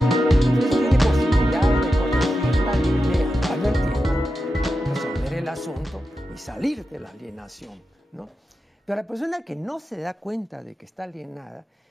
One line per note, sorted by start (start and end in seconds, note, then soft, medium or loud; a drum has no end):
0.00 0.09 B2 loud
0.00 4.01 A#3 medium
0.00 1.60 B3 medium
0.00 0.71 C#4 medium
0.00 4.06 D4 medium
0.00 0.71 D#4 medium
0.00 4.01 D#4 medium
0.00 0.72 F#4 medium
0.00 0.72 A#4 loud
0.00 closed hi-hat soft
0.11 0.32 B3 medium
0.11 0.32 D#4 medium
0.11 0.32 A#4 medium
0.11 snare medium
0.11 closed hi-hat medium
0.11 tambourine medium
0.31 0.39 B1 medium
0.31 kick medium
0.31 snare medium
0.31 closed hi-hat medium
0.41 0.57 B2 loud
0.41 closed hi-hat medium
0.41 tambourine medium
0.61 closed hi-hat medium
0.71 1.42 C#4 medium
0.71 1.42 D#4 medium
0.71 1.42 F#4 medium
0.71 1.43 A#4 medium
0.71 muted fingered electric bass stroke medium
0.71 closed hi-hat medium
0.71 tambourine medium
0.91 1.00 B2 loud
0.91 kick loud
0.91 closed hi-hat medium
1.01 1.17 C#2 loud
1.01 snare loud
1.01 clap loud
1.01 closed hi-hat medium
1.01 tambourine loud
1.22 closed hi-hat medium
1.32 1.48 A#1 medium
1.32 1.53 B3 medium
1.32 1.53 D#4 medium
1.32 1.53 A#4 medium
1.32 kick medium
1.32 closed hi-hat medium
1.32 tambourine medium
1.52 closed hi-hat medium
1.62 1.78 B1 loud
1.62 1.83 B3 loud
1.62 2.12 C#4 medium
1.62 4.02 C#4 medium
1.62 2.13 D#4 medium
1.62 1.83 D#4 medium
1.62 2.13 F#4 medium
1.62 1.83 A#4 loud
1.62 2.13 A#4 medium
1.62 kick loud
1.62 closed hi-hat medium
1.62 tambourine medium
1.82 closed hi-hat medium
1.92 kick medium
1.92 closed hi-hat medium
2.12 2.21 B1 medium
2.12 2.25 B3 medium
2.12 2.25 D#4 medium
2.12 2.25 A#4 medium
2.12 closed hi-hat medium
2.22 2.94 C#4 medium
2.22 2.94 D#4 medium
2.22 2.94 F#4 medium
2.22 2.94 A#4 medium
2.22 snare loud
2.22 clap loud
2.22 closed hi-hat medium
2.22 tambourine medium
2.43 2.51 B2 loud
2.43 closed hi-hat soft
2.53 2.74 B3 medium
2.53 2.74 D#4 medium
2.53 2.74 A#4 medium
2.53 kick medium
2.53 closed hi-hat medium
2.53 tambourine medium
2.73 2.81 B1 medium
2.73 snare medium
2.73 closed hi-hat medium
2.84 3.07 B1 loud
2.84 closed hi-hat medium
2.84 tambourine medium
3.04 closed hi-hat medium
3.13 3.85 C#4 medium
3.13 3.85 D#4 medium
3.13 3.85 F#4 medium
3.13 3.45 A#4 medium
3.13 kick loud
3.13 closed hi-hat medium
3.13 tambourine medium
3.34 3.42 A#1 medium
3.34 closed hi-hat medium
3.44 3.63 D#5 medium
3.44 3.63 F#5 medium
3.44 snare loud
3.44 clap loud
3.44 closed hi-hat medium
3.44 tambourine medium
3.64 3.72 B1 medium
3.64 3.74 B4 medium
3.64 3.74 D#5 medium
3.64 closed hi-hat medium
3.74 3.90 B1 medium
3.74 3.95 B3 medium
3.74 3.95 D#4 medium
3.74 3.96 A#4 medium
3.74 3.94 A#4 medium
3.74 3.93 C#5 medium
3.74 kick medium
3.74 closed hi-hat medium
3.74 tambourine medium
3.94 4.03 C2 medium
3.94 4.04 G#4 medium
3.94 4.11 B4 medium
3.94 closed hi-hat soft
4.04 4.20 C#2 loud
4.04 6.15 C#3 medium
4.04 8.86 E3 medium
4.04 6.15 B3 medium
4.04 4.26 C#4 loud
4.04 4.55 D#4 medium
4.04 4.55 E4 medium
4.04 4.26 E4 medium
4.04 4.55 G#4 medium
4.04 4.14 A#4 medium
4.04 4.26 B4 loud
4.04 kick loud
4.04 closed hi-hat medium
4.04 tambourine medium
4.12 4.59 B4 loud
4.25 closed hi-hat medium
4.35 closed hi-hat medium
4.55 4.63 C#2 medium
4.55 4.67 C#4 medium
4.55 4.67 E4 medium
4.55 4.67 B4 medium
4.55 kick medium
4.55 closed hi-hat medium
4.65 5.36 D#4 medium
4.65 5.36 E4 medium
4.65 5.36 G#4 medium
4.65 5.37 B4 loud
4.65 snare loud
4.65 clap loud
4.65 closed hi-hat medium
4.65 tambourine loud
4.86 4.93 C#3 loud
4.86 closed hi-hat soft
4.96 5.16 C#4 medium
4.96 5.17 E4 medium
4.96 5.17 B4 medium
4.96 snare medium
4.96 closed hi-hat medium
4.96 tambourine medium
5.16 5.24 C#2 medium
5.16 kick medium
5.16 snare medium
5.16 closed hi-hat medium
5.26 5.42 C#3 medium
5.26 closed hi-hat medium
5.26 tambourine medium
5.46 closed hi-hat medium
5.56 6.17 D#4 medium
5.56 6.16 E4 medium
5.56 6.16 G#4 medium
5.56 6.17 B4 medium
5.56 muted fingered electric bass stroke soft
5.56 closed hi-hat medium
5.56 tambourine medium
5.76 5.84 C#3 medium
5.76 kick loud
5.76 closed hi-hat soft
5.86 6.02 C#2 medium
5.86 snare loud
5.86 clap medium
5.86 closed hi-hat medium
5.86 tambourine loud
6.07 closed hi-hat medium
6.16 6.32 F#1 loud
6.16 8.87 F#3 medium
6.16 6.93 C#4 medium
6.16 6.38 E4 medium
6.16 6.93 E4 medium
6.16 6.38 F#4 medium
6.16 6.93 G#4 medium
6.16 8.87 A#4 medium
6.16 6.38 A#4 medium
6.16 6.94 A#4 loud
6.16 kick medium
6.16 closed hi-hat medium
6.16 tambourine medium
6.37 closed hi-hat medium
6.47 6.63 F#1 medium
6.47 6.68 E4 medium
6.47 6.68 F#4 medium
6.47 6.68 A#4 loud
6.47 kick loud
6.47 closed hi-hat medium
6.47 tambourine medium
6.67 closed hi-hat medium
6.77 kick medium
6.77 closed hi-hat medium
6.97 7.06 F#2 medium
6.97 7.09 E4 medium
6.97 7.10 F#4 medium
6.97 7.10 A#4 medium
6.97 closed hi-hat medium
7.07 7.78 C#4 medium
7.07 7.78 E4 medium
7.07 7.79 G#4 medium
7.07 7.79 A#4 loud
7.07 muted fingered electric bass stroke soft
7.07 snare loud
7.07 clap medium
7.07 closed hi-hat medium
7.07 tambourine loud
7.28 7.36 F#2 loud
7.28 closed hi-hat soft
7.38 7.59 E4 medium
7.38 7.59 F#4 medium
7.38 7.59 A#4 medium
7.38 kick medium
7.38 open hi-hat medium
7.38 tambourine medium
7.58 7.66 G#1 medium
7.58 snare medium
7.58 closed hi-hat medium
7.69 7.92 F#1 loud
7.69 closed hi-hat medium
7.69 tambourine medium
7.88 closed hi-hat medium
7.98 8.69 C#4 medium
7.98 8.70 E4 medium
7.98 8.70 G#4 medium
7.98 8.70 A#4 medium
7.98 closed hi-hat medium
7.98 tambourine medium
8.19 8.27 G#1 medium
8.19 closed hi-hat soft
8.28 snare loud
8.28 clap medium
8.28 closed hi-hat medium
8.28 tambourine loud
8.48 8.57 F#1 medium
8.48 8.61 E4 medium
8.48 8.61 F#4 medium
8.48 8.61 A#4 medium
8.48 closed hi-hat medium
8.59 8.75 E1 medium
8.59 open hi-hat medium
8.59 tambourine medium
8.79 8.87 F1 medium
8.79 8.91 E4 medium
8.79 8.91 F#4 medium
8.79 8.92 A#4 medium
8.79 closed hi-hat medium